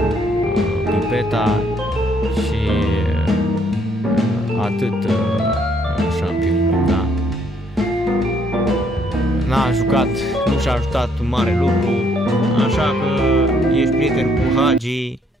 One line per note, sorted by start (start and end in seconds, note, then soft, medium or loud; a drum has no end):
0.00 0.10 A3 medium
0.00 0.10 D#4 medium
0.00 0.10 G#4 medium
0.00 0.13 A4 medium
0.11 0.55 A1 medium
0.11 ride medium
0.16 0.43 F4 medium
0.43 0.84 G4 medium
0.56 1.00 F1 medium
0.56 snare medium
0.56 hi-hat pedal soft
0.56 ride medium
0.85 0.99 F3 medium
0.85 1.00 A3 medium
0.85 1.00 D#4 medium
0.85 1.00 G#4 medium
0.85 1.03 A4 loud
0.85 ride soft
1.01 1.45 G#1 medium
1.01 1.74 G#4 medium
1.01 ride medium
1.31 1.45 F3 medium
1.31 1.45 A3 medium
1.31 1.46 D#4 medium
1.31 1.46 G#4 medium
1.46 1.90 A#1 medium
1.46 snare medium
1.46 hi-hat pedal medium
1.46 ride medium
1.77 1.93 C5 loud
1.77 ride medium
1.90 2.35 C2 medium
1.90 ride medium
1.96 2.23 A4 medium
2.22 2.66 A#4 medium
2.22 snare soft
2.35 2.80 D2 medium
2.35 snare medium
2.35 hi-hat pedal medium
2.35 ride medium
2.66 2.80 E3 medium
2.66 2.81 A#3 medium
2.66 2.81 D#4 medium
2.66 2.83 C5 loud
2.66 ride soft
2.81 3.25 D#2 medium
2.81 ride medium
2.87 3.55 A#4 medium
3.26 3.70 G2 medium
3.26 3.54 E3 medium
3.26 3.55 A#3 medium
3.26 3.55 D#4 medium
3.26 snare medium
3.26 hi-hat pedal medium
3.26 ride medium
3.57 ride medium
3.71 4.15 A2 medium
3.71 ride medium
4.04 4.17 G3 medium
4.04 4.17 A#3 medium
4.04 4.17 C#4 medium
4.16 4.60 A#2 medium
4.16 snare medium
4.16 hi-hat pedal medium
4.16 ride medium
4.47 4.63 A4 medium
4.47 ride soft
4.62 5.06 G2 medium
4.62 4.93 G4 medium
4.62 ride medium
4.93 5.07 A#4 medium
5.07 5.51 A2 medium
5.07 5.38 C#5 medium
5.07 snare medium
5.07 hi-hat pedal medium
5.07 ride medium
5.38 5.53 E5 medium
5.38 ride medium
5.50 5.95 D2 medium
5.50 ride medium
5.57 5.83 F5 medium
5.84 5.98 D5 medium
5.96 6.40 E2 medium
5.96 snare medium
5.96 hi-hat pedal medium
5.96 ride medium
6.01 6.28 A4 medium
6.28 6.71 E4 medium
6.28 ride soft
6.42 6.86 F2 medium
6.42 ride medium
6.72 7.29 D3 medium
6.72 7.29 C4 medium
6.72 7.29 F4 medium
6.72 7.30 A4 medium
6.86 7.30 D2 medium
6.86 snare medium
6.86 hi-hat pedal medium
6.86 ride medium
7.17 ride medium
7.30 7.75 G1 medium
7.30 ride medium
7.76 8.20 A1 medium
7.76 snare medium
7.76 hi-hat pedal medium
7.76 ride medium
7.81 8.21 F4 medium
8.06 8.20 G3 medium
8.06 8.21 B3 medium
8.06 8.21 F4 medium
8.06 8.21 A#4 medium
8.06 ride soft
8.21 8.65 A#1 medium
8.21 ride medium
8.25 8.53 G4 medium
8.52 8.66 G3 medium
8.52 8.66 B3 medium
8.52 8.66 F4 medium
8.52 8.66 A#4 medium
8.52 8.68 D5 medium
8.65 8.81 B1 medium
8.65 snare medium
8.65 hi-hat pedal medium
8.65 ride medium
8.70 9.11 B4 medium
8.80 8.96 G1 medium
8.96 9.11 F1 medium
8.96 kick medium
9.11 9.55 C2 medium
9.11 9.39 E3 medium
9.11 9.39 A#3 medium
9.11 9.40 D#4 medium
9.11 ride medium
9.41 ride soft
9.55 10.00 A#1 medium
9.55 snare medium
9.55 hi-hat pedal medium
9.55 ride medium
9.62 10.01 E4 medium
9.88 10.01 G3 medium
9.88 10.01 A#3 medium
9.88 10.01 C#4 medium
10.01 10.29 A1 medium
10.01 ride medium
10.05 10.33 G4 medium
10.30 10.38 A1 soft
10.35 10.48 C#5 loud
10.46 10.90 C#2 medium
10.46 snare medium
10.46 hi-hat pedal medium
10.46 ride medium
10.51 10.91 A#4 medium
10.77 ride soft
10.91 11.35 D2 medium
10.91 ride medium
11.36 11.80 F2 medium
11.36 snare medium
11.36 hi-hat pedal medium
11.36 ride medium
11.41 11.81 F4 medium
11.67 11.80 G3 medium
11.67 11.80 B3 medium
11.67 11.81 F4 medium
11.67 11.81 A#4 medium
11.67 snare soft
11.67 ride soft
11.81 12.25 G2 medium
11.81 ride medium
11.87 12.13 G4 medium
12.16 12.28 D5 loud
12.26 12.70 A#2 loud
12.26 12.53 G3 medium
12.26 12.53 B3 medium
12.26 12.54 F4 medium
12.26 12.54 A#4 medium
12.26 hi-hat pedal medium
12.32 12.58 B4 medium
12.42 snare medium
12.58 12.72 A4 medium
12.58 12.73 B4 loud
12.58 snare medium
12.72 13.16 G2 medium
12.72 13.00 G4 medium
12.72 13.03 C5 medium
12.72 kick medium
12.72 crash medium
13.03 13.17 G4 medium
13.03 13.18 A#4 medium
13.16 13.60 C2 medium
13.16 13.46 E4 medium
13.16 13.48 G4 medium
13.16 hi-hat pedal medium
13.16 ride medium
13.47 13.61 E3 medium
13.47 13.61 A#3 medium
13.47 13.62 D#4 medium
13.47 13.63 F#4 medium
13.47 ride soft
13.61 14.05 A#1 medium
13.61 13.91 C4 medium
13.61 13.92 E4 medium
13.61 ride medium
13.92 14.07 E4 medium
13.92 14.08 G4 medium
13.92 ride soft
14.06 14.50 G#1 medium
14.06 14.34 E3 medium
14.06 14.34 A#3 medium
14.06 14.35 D#4 medium
14.06 14.36 D#4 medium
14.06 14.39 F#4 medium
14.06 hi-hat pedal medium
14.06 ride medium
14.37 14.78 C4 medium
14.37 14.78 E4 medium
14.37 kick medium
14.37 crash medium
14.50 14.78 G1 medium